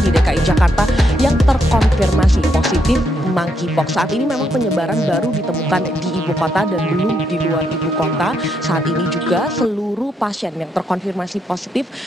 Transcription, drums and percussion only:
0.06 cross-stick soft
0.06 closed hi-hat medium
0.16 kick loud
0.16 clap loud
0.16 closed hi-hat medium
0.26 closed hi-hat medium
0.37 cross-stick medium
0.37 open hi-hat loud
0.47 closed hi-hat medium
0.57 kick loud
0.57 cross-stick soft
0.57 closed hi-hat medium
0.68 closed hi-hat medium
0.78 open hi-hat loud
0.88 cross-stick medium
0.88 closed hi-hat medium
0.99 kick loud
0.99 clap loud
0.99 closed hi-hat medium
1.09 cross-stick soft
1.09 closed hi-hat medium
1.19 open hi-hat loud
1.30 closed hi-hat medium
1.40 kick loud
1.40 cross-stick medium
1.40 closed hi-hat medium
1.50 clap soft
1.50 closed hi-hat medium
1.61 cross-stick soft
1.61 open hi-hat loud
1.71 closed hi-hat medium
1.81 kick loud
1.81 clap loud
1.81 closed hi-hat medium
1.92 cross-stick medium
1.92 closed hi-hat medium
2.02 open hi-hat loud
2.12 cross-stick soft
2.12 closed hi-hat medium
2.23 kick loud
2.23 closed hi-hat medium
2.33 closed hi-hat medium
2.44 cross-stick medium
2.44 open hi-hat loud
2.54 closed hi-hat medium
2.64 cross-stick soft
2.64 clap loud
2.64 closed hi-hat medium
2.75 closed hi-hat medium
2.85 open hi-hat loud
2.95 cross-stick medium
2.95 closed hi-hat medium

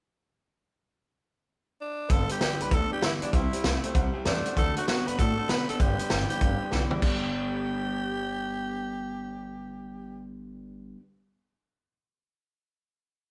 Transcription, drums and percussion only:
2.10 kick loud
2.10 closed hi-hat medium
2.29 closed hi-hat medium
2.41 snare loud
2.41 closed hi-hat medium
2.60 closed hi-hat medium
2.71 kick loud
2.71 closed hi-hat medium
3.02 snare loud
3.02 closed hi-hat medium
3.22 closed hi-hat medium
3.33 kick loud
3.33 closed hi-hat medium
3.53 closed hi-hat medium
3.64 snare loud
3.64 closed hi-hat medium
3.84 closed hi-hat medium
3.95 kick loud
3.95 closed hi-hat medium
4.25 snare loud
4.25 closed hi-hat medium
4.46 closed hi-hat medium
4.57 kick loud
4.57 closed hi-hat medium
4.77 closed hi-hat medium
4.88 snare loud
4.88 closed hi-hat medium
5.08 closed hi-hat medium
5.19 kick loud
5.19 closed hi-hat medium
5.49 snare loud
5.49 closed hi-hat medium
5.69 closed hi-hat medium
5.80 kick loud
5.80 closed hi-hat medium
5.99 closed hi-hat medium
6.10 snare loud
6.10 closed hi-hat medium
6.30 closed hi-hat medium
6.41 kick loud
6.41 closed hi-hat medium
6.72 snare medium
6.91 floor tom medium
7.02 kick loud
7.02 crash loud

